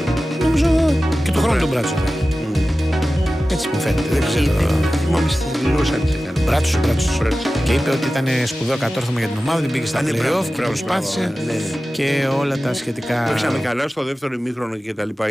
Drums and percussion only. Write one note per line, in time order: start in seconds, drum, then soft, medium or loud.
0.07 snare medium
0.17 snare loud
0.17 ride medium
0.31 snare medium
0.41 ride medium
0.54 kick medium
0.64 kick loud
0.64 ride medium
0.78 snare soft
0.88 ride medium
1.12 snare loud
1.12 ride medium
1.36 ride medium
1.49 kick medium
1.60 ride medium
1.73 ride soft
1.84 snare soft
1.84 ride medium
1.97 kick medium
2.07 snare loud
2.07 ride medium
2.21 kick loud
2.31 ride medium
2.55 kick loud
2.55 ride medium
2.69 snare soft
2.79 ride medium
2.92 snare soft
3.02 snare loud
3.02 ride medium
3.16 kick loud
3.26 ride medium
3.40 kick loud
3.50 open hi-hat medium
3.74 ride medium
3.88 snare medium
3.98 snare loud
3.98 ride medium
4.12 snare medium
4.22 ride medium
4.35 kick loud
4.45 kick loud
4.45 ride medium
4.59 snare soft
4.69 ride medium
4.93 snare loud
4.93 ride medium
5.17 snare loud
5.17 ride medium
5.31 kick medium
5.41 ride medium
5.54 snare loud
5.54 ride medium
5.65 kick medium
5.78 ride medium
5.88 snare loud
5.88 ride medium
6.02 kick loud
6.12 ride medium
6.36 kick loud
6.36 ride medium
6.50 snare soft
6.60 ride medium
6.74 snare soft
6.84 snare loud
6.84 ride medium
6.97 kick loud
7.07 ride medium
7.21 kick loud
7.31 snare loud
7.31 ride medium
7.45 snare loud
7.45 ride medium
7.55 snare loud
7.55 ride medium
7.69 snare loud
7.69 ride medium
7.79 snare loud
7.79 ride medium
7.92 snare loud
7.92 ride medium
8.02 snare loud
8.02 ride medium
8.26 ride medium
8.40 snare soft
8.50 ride medium
8.74 ride medium
8.98 ride medium
9.22 ride medium
9.35 ride soft
9.46 snare soft
9.46 ride medium
9.69 ride medium
9.93 ride medium
10.17 ride medium
10.31 snare soft
10.41 ride medium
10.55 snare soft
10.65 ride medium
10.89 ride medium
11.12 open hi-hat medium
11.36 ride medium
11.50 snare soft
11.60 ride medium
11.73 snare soft
11.84 ride medium
12.07 ride medium
12.21 snare soft
12.31 ride medium
12.55 ride medium
12.79 ride medium
13.02 ride medium
13.16 ride soft
13.26 snare soft
13.26 ride medium
13.50 ride medium